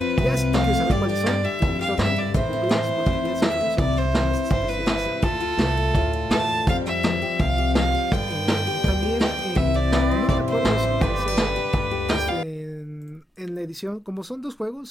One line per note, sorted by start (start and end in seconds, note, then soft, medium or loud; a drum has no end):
0.00 0.87 F2 medium
0.00 0.53 F3 medium
0.00 0.17 C4 medium
0.00 0.35 F4 medium
0.00 0.56 B4 medium
0.18 0.71 C2 medium
0.18 0.54 C3 medium
0.18 0.53 C4 medium
0.18 kick loud
0.18 closed hi-hat medium
0.37 0.88 F4 medium
0.54 0.88 F3 medium
0.54 0.88 C4 medium
0.54 0.93 F5 loud
0.54 snare loud
0.54 closed hi-hat medium
0.73 0.94 A3 medium
0.90 1.43 G2 medium
0.90 1.61 G2 medium
0.90 1.43 G4 medium
0.90 1.09 D5 medium
0.90 kick loud
0.90 closed hi-hat medium
1.08 1.61 D4 medium
1.08 1.46 D5 medium
1.08 closed hi-hat medium
1.26 2.34 D3 medium
1.26 snare loud
1.26 closed hi-hat medium
1.45 1.80 G4 medium
1.45 1.80 E5 medium
1.62 1.93 F2 medium
1.62 1.97 G2 medium
1.62 2.32 D4 medium
1.62 kick loud
1.62 closed hi-hat medium
1.81 2.32 G4 medium
1.81 1.97 F5 medium
1.98 2.16 F2 medium
1.98 2.28 G2 medium
1.98 2.20 E5 medium
1.98 snare loud
1.98 closed hi-hat medium
2.16 2.34 G2 medium
2.16 2.35 D5 medium
2.34 3.06 A2 medium
2.34 2.88 A2 medium
2.34 2.69 E3 medium
2.34 3.59 A3 medium
2.34 2.52 C4 medium
2.34 2.89 E4 medium
2.34 3.45 C5 medium
2.34 kick loud
2.34 closed hi-hat medium
2.53 3.06 C4 medium
2.53 closed hi-hat medium
2.69 3.41 E3 medium
2.69 snare loud
2.69 closed hi-hat medium
2.89 3.24 E4 medium
3.06 3.78 E2 medium
3.06 3.60 E2 medium
3.06 3.42 C4 medium
3.06 kick loud
3.06 closed hi-hat medium
3.25 3.78 E4 medium
3.42 3.76 E3 medium
3.42 3.77 C4 medium
3.42 3.78 E5 medium
3.42 snare loud
3.42 closed hi-hat medium
3.61 3.76 A3 medium
3.78 4.32 C2 medium
3.78 4.15 C3 medium
3.78 4.32 E4 medium
3.78 4.00 D5 medium
3.78 kick loud
3.78 closed hi-hat medium
3.96 4.49 C4 medium
3.96 4.51 C5 loud
3.96 closed hi-hat medium
4.15 4.85 E3 medium
4.15 snare loud
4.15 closed hi-hat medium
4.34 4.67 E4 medium
4.50 5.04 G1 medium
4.50 5.20 G2 medium
4.50 4.86 C4 soft
4.50 4.70 C5 medium
4.50 kick loud
4.50 closed hi-hat medium
4.69 5.23 E4 medium
4.69 5.25 B4 loud
4.86 5.20 E3 medium
4.86 5.21 C4 medium
4.86 snare loud
4.86 closed hi-hat medium
5.05 5.23 G3 medium
5.22 5.49 D2 medium
5.22 6.67 D3 medium
5.22 5.40 F4 medium
5.22 6.34 A4 loud
5.22 kick loud
5.22 closed hi-hat medium
5.40 5.77 F4 medium
5.40 closed hi-hat medium
5.57 5.89 C2 medium
5.57 6.29 A3 medium
5.57 snare loud
5.57 closed hi-hat medium
5.77 5.95 F4 medium
5.94 6.25 D2 medium
5.94 6.67 A2 medium
5.94 6.12 F4 medium
5.94 kick loud
5.94 closed hi-hat medium
6.13 6.30 F4 medium
6.30 6.61 E2 medium
6.30 6.65 A3 medium
6.30 6.65 F4 medium
6.30 6.68 A5 loud
6.30 snare loud
6.30 closed hi-hat medium
6.49 6.65 D4 medium
6.67 8.10 F2 medium
6.67 7.21 F2 medium
6.67 7.02 F3 medium
6.67 7.94 G3 medium
6.67 6.86 C4 medium
6.67 7.21 G4 medium
6.67 6.76 F5 loud
6.67 kick loud
6.67 closed hi-hat medium
6.85 7.38 C4 medium
6.85 7.41 E5 medium
6.85 closed hi-hat medium
7.03 7.74 F3 medium
7.03 snare loud
7.03 closed hi-hat medium
7.22 7.58 G4 medium
7.39 7.93 C2 medium
7.39 7.75 C3 medium
7.39 7.75 C4 medium
7.39 7.75 F5 loud
7.39 kick loud
7.39 closed hi-hat medium
7.58 8.14 G4 medium
7.75 8.10 F3 medium
7.75 8.10 C4 soft
7.75 8.14 F5 loud
7.75 snare loud
7.75 closed hi-hat medium
7.95 8.13 G3 medium
8.12 8.83 G2 medium
8.12 8.66 G2 medium
8.12 8.47 D3 medium
8.12 9.37 B3 medium
8.12 8.29 D4 medium
8.12 8.67 G4 medium
8.12 9.20 G5 loud
8.12 kick loud
8.12 closed hi-hat medium
8.30 8.84 D4 medium
8.30 closed hi-hat medium
8.48 9.19 D3 medium
8.48 snare loud
8.48 closed hi-hat medium
8.67 9.02 G4 medium
8.84 9.38 D2 medium
8.84 9.54 G2 medium
8.84 9.19 D4 medium
8.84 kick loud
8.84 closed hi-hat medium
9.03 9.55 G4 medium
9.20 9.56 D3 soft
9.20 9.54 D4 soft
9.20 9.59 G5 loud
9.20 snare loud
9.20 closed hi-hat medium
9.39 9.54 B3 soft
9.55 10.10 C2 medium
9.55 9.92 C3 medium
9.55 10.10 E4 medium
9.55 9.77 E5 medium
9.55 kick loud
9.55 closed hi-hat medium
9.74 10.29 C4 medium
9.74 10.29 D5 medium
9.74 closed hi-hat medium
9.92 10.63 E3 medium
9.92 11.00 G4 medium
9.92 10.13 B4 medium
9.92 10.19 D5 medium
9.92 snare loud
9.92 closed hi-hat medium
10.11 10.47 E4 medium
10.11 11.00 C5 medium
10.19 11.01 E5 medium
10.28 10.59 B1 medium
10.28 10.99 G2 medium
10.28 10.64 C4 medium
10.28 10.37 D5 medium
10.28 kick loud
10.28 closed hi-hat medium
10.48 11.01 E4 medium
10.48 11.04 C5 loud
10.64 10.95 A1 medium
10.64 10.99 E3 medium
10.64 10.99 C4 soft
10.64 snare loud
10.64 closed hi-hat medium
10.84 11.01 G3 medium
11.01 11.55 G1 medium
11.01 11.72 G2 medium
11.01 11.36 D3 medium
11.01 11.17 B3 medium
11.01 11.18 D4 medium
11.01 12.43 G4 medium
11.01 11.55 G4 medium
11.01 12.11 B4 medium
11.01 11.22 C5 medium
11.01 12.43 D5 medium
11.01 kick loud
11.01 closed hi-hat medium
11.19 11.28 B3 medium
11.19 12.43 B4 medium
11.19 closed hi-hat medium
11.28 11.72 D4 soft
11.37 12.07 D3 medium
11.37 snare loud
11.37 closed hi-hat medium
11.56 11.90 G4 medium
11.73 12.27 D2 medium
11.73 12.43 G2 medium
11.73 12.08 D4 medium
11.73 kick loud
11.73 closed hi-hat medium
11.91 12.43 G4 medium
12.09 12.43 D3 medium
12.09 12.43 D4 medium
12.09 12.30 G5 loud
12.09 snare loud
12.09 closed hi-hat medium
12.28 12.43 B3 medium
12.28 12.43 F5 medium